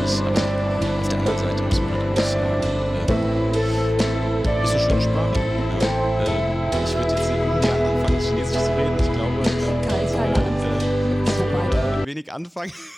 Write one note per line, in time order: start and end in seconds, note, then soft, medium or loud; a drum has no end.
0.00 0.77 G1 medium
0.00 0.77 G2 medium
0.00 3.04 E3 medium
0.00 0.77 G3 medium
0.00 1.26 G3 medium
0.00 0.31 C4 medium
0.00 6.68 C4 medium
0.00 0.58 D4 medium
0.00 3.05 D4 medium
0.00 0.31 E4 medium
0.00 0.35 E4 medium
0.00 1.69 C5 loud
0.00 0.32 D5 medium
0.12 1.94 C4 medium
0.34 1.21 C4 medium
0.34 1.22 E4 medium
0.34 0.82 E4 medium
0.34 1.22 D5 medium
0.34 snare loud
0.34 ride medium
0.59 1.03 D4 medium
0.81 1.68 G1 loud
0.81 1.72 E4 medium
0.81 ride medium
1.04 1.49 D4 medium
1.26 3.18 G3 medium
1.26 2.13 C4 medium
1.26 2.13 E4 medium
1.26 2.14 A4 medium
1.26 ride medium
1.50 2.38 D4 medium
1.71 2.59 G1 medium
1.71 2.18 E4 medium
1.71 kick medium
1.71 ride medium
1.95 3.76 C4 medium
2.16 3.03 C4 medium
2.16 3.04 E4 medium
2.16 2.63 E4 medium
2.16 3.04 D5 loud
2.16 snare loud
2.16 ride medium
2.40 2.85 D4 medium
2.62 3.05 G1 medium
2.62 3.32 E4 medium
2.62 ride medium
2.86 3.18 D4 medium
3.07 4.40 A1 medium
3.07 4.90 A2 medium
3.07 4.41 A2 medium
3.07 4.41 E3 medium
3.07 6.68 A3 medium
3.07 3.95 C4 medium
3.07 10.31 E4 medium
3.07 3.95 A4 medium
3.07 3.96 E5 medium
3.07 kick medium
3.07 ride medium
3.32 4.22 E4 medium
3.53 3.98 A4 medium
3.53 4.42 A4 loud
3.53 ride medium
3.77 5.57 C4 medium
3.99 4.85 C4 medium
3.99 4.44 A4 medium
3.99 4.86 A4 medium
3.99 4.86 E5 medium
3.99 snare loud
3.99 ride medium
4.22 4.68 E4 medium
4.44 5.32 A1 loud
4.44 5.34 A4 medium
4.44 5.33 D5 loud
4.44 kick medium
4.44 ride medium
4.68 5.14 E4 medium
4.90 6.72 A2 medium
4.90 5.76 C4 medium
4.90 5.77 A4 medium
4.90 5.77 C5 medium
4.90 kick medium
4.90 ride medium
5.14 6.03 E4 medium
5.35 6.22 A1 medium
5.35 5.80 A4 medium
5.35 kick medium
5.35 ride medium
5.58 6.81 C4 medium
5.80 6.67 C4 medium
5.80 6.26 A4 medium
5.80 6.68 A4 medium
5.80 6.29 C5 loud
5.80 6.68 G5 medium
5.80 snare loud
5.80 ride medium
6.04 6.50 E4 medium
6.26 6.69 F1 medium
6.26 6.81 A4 medium
6.26 9.00 E5 loud
6.26 ride medium
6.50 6.94 E4 medium
6.71 8.04 E1 medium
6.71 8.53 E2 medium
6.71 8.04 B2 medium
6.71 10.32 E3 medium
6.71 7.58 B3 medium
6.71 10.32 G#4 medium
6.71 7.59 G#4 medium
6.71 10.32 B4 medium
6.71 7.59 E5 medium
6.71 ride medium
6.95 7.85 E4 medium
7.17 7.62 G#4 medium
7.17 ride medium
7.40 9.23 B3 medium
7.62 8.49 B3 medium
7.62 8.08 G#4 medium
7.62 8.50 G#4 medium
7.62 8.50 E5 loud
7.62 snare loud
7.62 ride medium
7.86 8.30 E4 medium
8.08 8.95 E1 medium
8.08 8.99 G#4 medium
8.08 kick medium
8.08 ride medium
8.31 8.76 E4 medium
8.53 10.36 E2 medium
8.53 9.40 B3 medium
8.53 9.40 G#4 medium
8.53 9.41 E5 medium
8.53 ride medium
8.77 9.67 E4 medium
8.99 9.86 E1 medium
8.99 9.45 G#4 medium
8.99 kick medium
8.99 ride soft
9.23 11.04 B3 medium
9.44 9.90 G#4 medium
9.44 snare loud
9.44 ride medium
9.68 10.13 E4 medium
9.68 9.90 G#4 medium
9.68 9.89 D5 medium
9.90 10.32 F1 medium
9.90 10.45 G#4 medium
9.90 10.13 B4 medium
9.90 10.12 E5 medium
9.90 ride medium
10.14 10.45 E4 medium
10.14 10.36 D5 soft
10.14 10.57 G#5 medium
10.34 11.68 G1 medium
10.34 11.68 G2 medium
10.34 12.05 G2 medium
10.34 12.05 B2 medium
10.34 11.69 D3 medium
10.34 11.22 B3 medium
10.34 12.05 D4 medium
10.34 12.05 G4 medium
10.34 11.23 G4 medium
10.34 kick loud
10.34 ride medium
10.38 11.23 D5 medium
10.59 11.49 D4 medium
10.80 11.26 G4 medium
10.80 11.74 B4 medium
10.80 ride medium
11.05 12.05 B3 soft
11.26 12.05 B3 medium
11.26 11.71 G4 medium
11.26 12.05 G4 medium
11.26 12.05 D5 medium
11.26 snare loud
11.26 ride medium
11.50 11.95 D4 medium
11.72 12.05 G1 medium
11.72 12.05 G4 medium
11.72 12.05 E5 loud
11.72 kick medium
11.72 ride medium
11.95 12.05 D4 medium